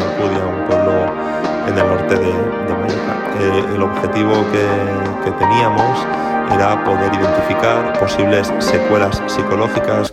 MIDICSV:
0, 0, Header, 1, 6, 480
1, 0, Start_track
1, 0, Key_signature, -3, "major"
1, 0, Tempo, 722892
1, 1436, Time_signature, 4, 2, 24, 8
1, 6684, End_track
2, 0, Start_track
2, 0, Title_t, "Felt piano"
2, 0, Program_c, 0, 0
2, 0, Note_on_c, 0, 74, 84
2, 470, Note_on_c, 0, 75, 79
2, 504, Note_off_c, 0, 74, 0
2, 1192, Note_on_c, 0, 74, 82
2, 1214, Note_off_c, 0, 75, 0
2, 1436, Note_on_c, 0, 70, 67
2, 1441, Note_off_c, 0, 74, 0
2, 1889, Note_off_c, 0, 70, 0
2, 3604, Note_on_c, 0, 82, 79
2, 3847, Note_off_c, 0, 82, 0
2, 3847, Note_on_c, 0, 79, 78
2, 4315, Note_off_c, 0, 79, 0
2, 4325, Note_on_c, 0, 79, 83
2, 4803, Note_on_c, 0, 75, 82
2, 4815, Note_off_c, 0, 79, 0
2, 5284, Note_on_c, 0, 74, 86
2, 5294, Note_off_c, 0, 75, 0
2, 5760, Note_on_c, 0, 72, 69
2, 5774, Note_off_c, 0, 74, 0
2, 6480, Note_on_c, 0, 74, 82
2, 6500, Note_off_c, 0, 72, 0
2, 6684, Note_off_c, 0, 74, 0
2, 6684, End_track
3, 0, Start_track
3, 0, Title_t, "Clean electric guitar"
3, 0, Program_c, 1, 27
3, 0, Note_on_c, 1, 51, 74
3, 0, Note_on_c, 1, 63, 49
3, 0, Note_on_c, 1, 67, 51
3, 0, Note_on_c, 1, 74, 55
3, 111, Note_off_c, 1, 63, 0
3, 114, Note_on_c, 1, 63, 55
3, 352, Note_off_c, 1, 67, 0
3, 354, Note_on_c, 1, 67, 55
3, 473, Note_off_c, 1, 51, 0
3, 475, Note_on_c, 1, 51, 68
3, 495, Note_off_c, 1, 74, 0
3, 592, Note_off_c, 1, 67, 0
3, 595, Note_on_c, 1, 67, 50
3, 830, Note_off_c, 1, 63, 0
3, 833, Note_on_c, 1, 63, 49
3, 950, Note_off_c, 1, 67, 0
3, 953, Note_on_c, 1, 67, 47
3, 1070, Note_off_c, 1, 63, 0
3, 1072, Note_on_c, 1, 63, 48
3, 1193, Note_on_c, 1, 74, 69
3, 1311, Note_off_c, 1, 67, 0
3, 1313, Note_on_c, 1, 67, 54
3, 1434, Note_on_c, 1, 56, 76
3, 1550, Note_off_c, 1, 67, 0
3, 1552, Note_on_c, 1, 67, 48
3, 1672, Note_off_c, 1, 74, 0
3, 1675, Note_on_c, 1, 74, 60
3, 1695, Note_off_c, 1, 51, 0
3, 1695, Note_off_c, 1, 63, 0
3, 1793, Note_on_c, 1, 63, 48
3, 1913, Note_off_c, 1, 67, 0
3, 1916, Note_on_c, 1, 67, 51
3, 2032, Note_off_c, 1, 63, 0
3, 2035, Note_on_c, 1, 63, 53
3, 2149, Note_off_c, 1, 74, 0
3, 2152, Note_on_c, 1, 74, 47
3, 2270, Note_off_c, 1, 67, 0
3, 2273, Note_on_c, 1, 67, 60
3, 2385, Note_off_c, 1, 56, 0
3, 2393, Note_on_c, 1, 56, 78
3, 2508, Note_off_c, 1, 67, 0
3, 2511, Note_on_c, 1, 67, 46
3, 2628, Note_off_c, 1, 74, 0
3, 2630, Note_on_c, 1, 74, 66
3, 2750, Note_off_c, 1, 63, 0
3, 2752, Note_on_c, 1, 63, 51
3, 2871, Note_off_c, 1, 67, 0
3, 2874, Note_on_c, 1, 67, 52
3, 2991, Note_off_c, 1, 63, 0
3, 2993, Note_on_c, 1, 63, 50
3, 3109, Note_off_c, 1, 74, 0
3, 3112, Note_on_c, 1, 74, 65
3, 3229, Note_off_c, 1, 67, 0
3, 3232, Note_on_c, 1, 67, 46
3, 3354, Note_on_c, 1, 51, 67
3, 3402, Note_off_c, 1, 56, 0
3, 3470, Note_off_c, 1, 67, 0
3, 3473, Note_on_c, 1, 67, 46
3, 3593, Note_off_c, 1, 74, 0
3, 3595, Note_on_c, 1, 74, 64
3, 3615, Note_off_c, 1, 63, 0
3, 3716, Note_on_c, 1, 63, 50
3, 3834, Note_off_c, 1, 67, 0
3, 3836, Note_on_c, 1, 67, 52
3, 3953, Note_off_c, 1, 63, 0
3, 3956, Note_on_c, 1, 63, 59
3, 4073, Note_off_c, 1, 74, 0
3, 4076, Note_on_c, 1, 74, 56
3, 4192, Note_off_c, 1, 67, 0
3, 4194, Note_on_c, 1, 67, 53
3, 4312, Note_off_c, 1, 51, 0
3, 4315, Note_on_c, 1, 51, 79
3, 4433, Note_off_c, 1, 67, 0
3, 4436, Note_on_c, 1, 67, 50
3, 4673, Note_off_c, 1, 63, 0
3, 4676, Note_on_c, 1, 63, 53
3, 4695, Note_off_c, 1, 74, 0
3, 4792, Note_off_c, 1, 67, 0
3, 4795, Note_on_c, 1, 67, 44
3, 4911, Note_off_c, 1, 63, 0
3, 4914, Note_on_c, 1, 63, 47
3, 5151, Note_off_c, 1, 67, 0
3, 5154, Note_on_c, 1, 67, 47
3, 5271, Note_on_c, 1, 56, 77
3, 5392, Note_off_c, 1, 67, 0
3, 5395, Note_on_c, 1, 67, 50
3, 5514, Note_on_c, 1, 74, 60
3, 5534, Note_off_c, 1, 51, 0
3, 5534, Note_off_c, 1, 63, 0
3, 5638, Note_on_c, 1, 63, 44
3, 5752, Note_off_c, 1, 67, 0
3, 5755, Note_on_c, 1, 67, 57
3, 5874, Note_off_c, 1, 63, 0
3, 5877, Note_on_c, 1, 63, 57
3, 5992, Note_off_c, 1, 74, 0
3, 5995, Note_on_c, 1, 74, 54
3, 6113, Note_off_c, 1, 67, 0
3, 6116, Note_on_c, 1, 67, 57
3, 6225, Note_off_c, 1, 56, 0
3, 6233, Note_on_c, 1, 56, 76
3, 6352, Note_off_c, 1, 67, 0
3, 6354, Note_on_c, 1, 67, 51
3, 6590, Note_off_c, 1, 63, 0
3, 6593, Note_on_c, 1, 63, 49
3, 6613, Note_off_c, 1, 74, 0
3, 6684, Note_off_c, 1, 56, 0
3, 6684, Note_off_c, 1, 63, 0
3, 6684, Note_off_c, 1, 67, 0
3, 6684, End_track
4, 0, Start_track
4, 0, Title_t, "Ambient pad"
4, 0, Program_c, 2, 92
4, 0, Note_on_c, 2, 51, 75
4, 0, Note_on_c, 2, 58, 72
4, 0, Note_on_c, 2, 63, 71
4, 0, Note_on_c, 2, 65, 78
4, 0, Note_on_c, 2, 67, 84
4, 1416, Note_off_c, 2, 58, 0
4, 1417, Note_off_c, 2, 63, 0
4, 1418, Note_off_c, 2, 51, 0
4, 1418, Note_off_c, 2, 65, 0
4, 1436, Note_on_c, 2, 56, 75
4, 1440, Note_on_c, 2, 60, 73
4, 3337, Note_off_c, 2, 56, 0
4, 3339, Note_off_c, 2, 60, 0
4, 3360, Note_on_c, 2, 65, 73
4, 3361, Note_on_c, 2, 51, 87
4, 3361, Note_on_c, 2, 58, 75
4, 3361, Note_on_c, 2, 63, 77
4, 5259, Note_off_c, 2, 51, 0
4, 5259, Note_off_c, 2, 58, 0
4, 5259, Note_off_c, 2, 63, 0
4, 5259, Note_off_c, 2, 65, 0
4, 5277, Note_on_c, 2, 56, 80
4, 5278, Note_on_c, 2, 60, 67
4, 6684, Note_off_c, 2, 56, 0
4, 6684, Note_off_c, 2, 60, 0
4, 6684, Note_off_c, 2, 67, 0
4, 6684, End_track
5, 0, Start_track
5, 0, Title_t, "Analog synth bass"
5, 0, Program_c, 3, 38
5, 0, Note_on_c, 3, 39, 87
5, 87, Note_off_c, 3, 39, 0
5, 234, Note_on_c, 3, 39, 91
5, 552, Note_off_c, 3, 39, 0
5, 715, Note_on_c, 3, 39, 97
5, 927, Note_off_c, 3, 39, 0
5, 955, Note_on_c, 3, 39, 96
5, 1166, Note_off_c, 3, 39, 0
5, 1194, Note_on_c, 3, 39, 91
5, 1436, Note_on_c, 3, 32, 109
5, 1446, Note_off_c, 3, 39, 0
5, 1647, Note_off_c, 3, 32, 0
5, 1798, Note_on_c, 3, 32, 81
5, 2008, Note_off_c, 3, 32, 0
5, 2158, Note_on_c, 3, 32, 100
5, 2474, Note_off_c, 3, 32, 0
5, 2634, Note_on_c, 3, 32, 93
5, 2846, Note_off_c, 3, 32, 0
5, 2877, Note_on_c, 3, 32, 93
5, 3088, Note_off_c, 3, 32, 0
5, 3115, Note_on_c, 3, 32, 86
5, 3327, Note_off_c, 3, 32, 0
5, 3356, Note_on_c, 3, 39, 91
5, 3567, Note_off_c, 3, 39, 0
5, 3716, Note_on_c, 3, 39, 93
5, 3927, Note_off_c, 3, 39, 0
5, 4076, Note_on_c, 3, 39, 96
5, 4393, Note_off_c, 3, 39, 0
5, 4555, Note_on_c, 3, 39, 96
5, 4767, Note_off_c, 3, 39, 0
5, 4796, Note_on_c, 3, 39, 99
5, 5007, Note_off_c, 3, 39, 0
5, 5036, Note_on_c, 3, 39, 94
5, 5275, Note_on_c, 3, 32, 104
5, 5285, Note_off_c, 3, 39, 0
5, 5487, Note_off_c, 3, 32, 0
5, 5635, Note_on_c, 3, 32, 81
5, 5847, Note_off_c, 3, 32, 0
5, 5994, Note_on_c, 3, 32, 93
5, 6312, Note_off_c, 3, 32, 0
5, 6474, Note_on_c, 3, 32, 97
5, 6684, Note_off_c, 3, 32, 0
5, 6684, End_track
6, 0, Start_track
6, 0, Title_t, "Drums"
6, 234, Note_on_c, 9, 36, 102
6, 300, Note_off_c, 9, 36, 0
6, 473, Note_on_c, 9, 42, 58
6, 539, Note_off_c, 9, 42, 0
6, 715, Note_on_c, 9, 36, 75
6, 781, Note_off_c, 9, 36, 0
6, 953, Note_on_c, 9, 38, 98
6, 954, Note_on_c, 9, 42, 70
6, 1020, Note_off_c, 9, 38, 0
6, 1021, Note_off_c, 9, 42, 0
6, 1435, Note_on_c, 9, 42, 71
6, 1436, Note_on_c, 9, 36, 110
6, 1502, Note_off_c, 9, 36, 0
6, 1502, Note_off_c, 9, 42, 0
6, 1914, Note_on_c, 9, 42, 66
6, 1915, Note_on_c, 9, 38, 104
6, 1980, Note_off_c, 9, 42, 0
6, 1982, Note_off_c, 9, 38, 0
6, 2396, Note_on_c, 9, 36, 72
6, 2396, Note_on_c, 9, 42, 50
6, 2462, Note_off_c, 9, 36, 0
6, 2463, Note_off_c, 9, 42, 0
6, 2636, Note_on_c, 9, 36, 85
6, 2702, Note_off_c, 9, 36, 0
6, 2874, Note_on_c, 9, 38, 101
6, 2876, Note_on_c, 9, 42, 64
6, 2941, Note_off_c, 9, 38, 0
6, 2942, Note_off_c, 9, 42, 0
6, 3355, Note_on_c, 9, 42, 69
6, 3357, Note_on_c, 9, 36, 106
6, 3421, Note_off_c, 9, 42, 0
6, 3423, Note_off_c, 9, 36, 0
6, 3834, Note_on_c, 9, 42, 69
6, 3835, Note_on_c, 9, 38, 91
6, 3900, Note_off_c, 9, 42, 0
6, 3901, Note_off_c, 9, 38, 0
6, 4076, Note_on_c, 9, 36, 100
6, 4142, Note_off_c, 9, 36, 0
6, 4316, Note_on_c, 9, 42, 51
6, 4382, Note_off_c, 9, 42, 0
6, 4556, Note_on_c, 9, 36, 79
6, 4623, Note_off_c, 9, 36, 0
6, 4796, Note_on_c, 9, 38, 96
6, 4797, Note_on_c, 9, 42, 68
6, 4862, Note_off_c, 9, 38, 0
6, 4863, Note_off_c, 9, 42, 0
6, 5276, Note_on_c, 9, 36, 107
6, 5276, Note_on_c, 9, 42, 77
6, 5342, Note_off_c, 9, 36, 0
6, 5342, Note_off_c, 9, 42, 0
6, 5754, Note_on_c, 9, 42, 72
6, 5755, Note_on_c, 9, 38, 108
6, 5820, Note_off_c, 9, 42, 0
6, 5821, Note_off_c, 9, 38, 0
6, 5995, Note_on_c, 9, 36, 88
6, 6061, Note_off_c, 9, 36, 0
6, 6234, Note_on_c, 9, 36, 73
6, 6234, Note_on_c, 9, 42, 53
6, 6300, Note_off_c, 9, 42, 0
6, 6301, Note_off_c, 9, 36, 0
6, 6475, Note_on_c, 9, 36, 89
6, 6541, Note_off_c, 9, 36, 0
6, 6684, End_track
0, 0, End_of_file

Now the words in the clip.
Alcudia, un pueblo en el norte de, Mallorca. Eh, el objetivo que, teníamos era poder identificar posibles secuelas psicológicas